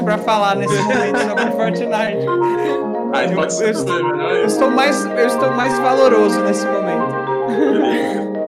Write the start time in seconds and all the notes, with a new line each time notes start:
0.11 A#4
0.24 D#5
0.52 C3 A#4
0.66 C6
0.79 A#5
0.93 G#4 F5
1.05 C#4 C5
1.20 G#3
1.33 A#3 A#4 F5
1.46 C#5
1.60 F3
1.73 A#4
1.86 D#5
2.13 C3 A#4
2.27 F4 C6
2.41 A#5
2.54 G#4 F5
2.67 C#4 C5
2.82 G#3
2.94 A#3 A#4 F5
3.09 C#5
3.22 F3
3.35 A#4
3.48 D#5
3.74 C3 A#4
3.89 F4 C6
4.03 A#5
4.16 G#4 F5
4.29 G4 G#4 A#4 C5
4.43 G#3 D#4
4.56 A#3 G4 F5
4.69 A#4 C5
4.84 G3 G4
4.95 G#4
5.09 A#4 D#5
5.15 G4
5.25 A#3
5.37 C3 G#4 C6
5.43 G4
5.50 G4 A#4
5.65 G4 A#5
5.71 G4
5.78 F5 G#5
5.91 G#4 A#4
5.99 G4
6.06 G#3 D#4
6.18 A#3 F5
6.28 G4 C5
6.33 A#4
6.47 G3
6.55 G4 G#4
6.72 A#4 D#5
6.84 A#3 G4
7.00 C3 G#4 C6
7.12 G4 A#4
7.27 G4 A#5
7.40 F5 G#5
7.54 G#4 A#4
7.67 G#3 D#4
7.81 A#3 F5 G5
7.93 A#4 C5
8.09 G3
8.21 G#4
8.35 A#4 D#5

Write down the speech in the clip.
pra falar nesse momento sobre Fortnite. Ah, eu- pode ser eu- também, melhor Eu estou mais, eu estou mais valoroso nesse momento. Beleza.